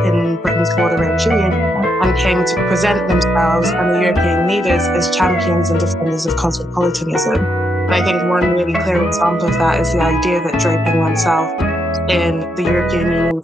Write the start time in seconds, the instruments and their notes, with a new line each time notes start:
Already playing: upright bass A1, steel-string acoustic guitar A3, ukulele E4 A4 B4 E5, pedal steel guitar B4 D5
0.24 ukulele E4 A4 E5
0.45 upright bass A1, steel-string acoustic guitar A3, ukulele E4 A4 B4 E5, pedal steel guitar B4 E5
0.77 steel-string acoustic guitar A3, ukulele E4 A4 E5, pedal steel guitar D5 F#5
0.97 upright bass E2, steel-string acoustic guitar A3, pedal steel guitar B4 E5
1.30 steel-string acoustic guitar A3, pedal steel guitar D5 F#5
1.50 steel-string acoustic guitar A3, ukulele E4 A4 B4 E5, pedal steel guitar B4 E5
1.82 steel-string acoustic guitar E3, ukulele E4 A4 E5, pedal steel guitar A4 C5
2.04 upright bass B1, steel-string acoustic guitar E3, ukulele E4 F#4 A4 B4, pedal steel guitar F#4 B4
2.36 ukulele E4 F#4 A4
2.56 upright bass B1, steel-string acoustic guitar F#3, ukulele E4 F#4 A4 B4, pedal steel guitar B4 D5
2.88 ukulele E4 F#4 A4
3.10 upright bass B1, steel-string acoustic guitar F#3, ukulele D#4 F#4 A4 B4, pedal steel guitar B4 D#5
3.62 steel-string acoustic guitar A3, ukulele D#4 F#4 A4 B4, pedal steel guitar D#5 F#5
3.94 ukulele D#4 F#4 A4
4.07 pedal steel guitar E5
4.15 upright bass E2, steel-string acoustic guitar B3, ukulele D4 E4 G4 B4, pedal steel guitar E5 G5
4.48 ukulele D4 E4 B4
4.69 upright bass E2, steel-string acoustic guitar B3, ukulele D4 E4 G4 B4, pedal steel guitar D5 G5
4.80 pedal steel guitar F#5
5.01 ukulele D4 E4 B4
5.21 upright bass F#2, steel-string acoustic guitar A#3, ukulele E4 F#4 A#4 C#5, pedal steel guitar C#5 E5
5.74 ukulele E4 F#4 A#4 C#5
6.06 ukulele E4 F#4 C#5
6.27 upright bass B1, ukulele D#4 F#4 A#4 B4
6.81 ukulele D#4 F#4 A#4 B4
7.13 steel-string acoustic guitar C#3, ukulele D#4 F#4 A#4, pedal steel guitar F#4 A#4
7.34 upright bass F#2, steel-string acoustic guitar D#3, ukulele D#4 F#4 B4, pedal steel guitar F#4 B4
7.87 steel-string acoustic guitar A#3, ukulele D#4 F#4 A#4 B4, pedal steel guitar D#5 F#5
8.19 ukulele D#4 F#4 A#4
8.40 upright bass E2, steel-string acoustic guitar G#3, ukulele D#4 E4 G#4 B4, pedal steel guitar B4 E5
8.74 steel-string acoustic guitar G#3, pedal steel guitar C#5 E5
8.93 steel-string acoustic guitar G#3, ukulele D#4 E4 G#4 B4, pedal steel guitar B4 D#5
9.25 ukulele D#4 E4 B4
9.46 upright bass B1, steel-string acoustic guitar G#3, ukulele E4 G#4 B4, pedal steel guitar B4 E5
9.99 ukulele D#4 E4 G#4 B4, steel-string acoustic guitar D#4, pedal steel guitar G#5 B5
10.31 ukulele D#4 E4 B4
10.53 upright bass A1, ukulele C#4 E4 G#4 A4, steel-string acoustic guitar C#4, pedal steel guitar E5 A5
10.85 steel-string acoustic guitar B3, pedal steel guitar E5 G#5
11.05 steel-string acoustic guitar A3, ukulele C#4 E4 G#4 A4, pedal steel guitar C#5 F#5
11.37 ukulele C#4 E4 A4
11.58 upright bass E2, steel-string acoustic guitar G#3, ukulele C#4 E4 G#4, pedal steel guitar E5
11.62 pedal steel guitar C#5
12.11 ukulele C#4 E4 G#4
12.65 upright bass E1, steel-string acoustic guitar F#3, ukulele E4 F#4 G#4 B4, pedal steel guitar B4 D#5
12.98 steel-string acoustic guitar G#3, pedal steel guitar C#5 E5
13.17 ukulele E4 F#4 G#4 B4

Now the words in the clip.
in Britain's border regime, and came to present themselves and the European leaders as champions and defenders of cosmopolitanism. And I think one really clear example of that is the idea that draping oneself in the European Union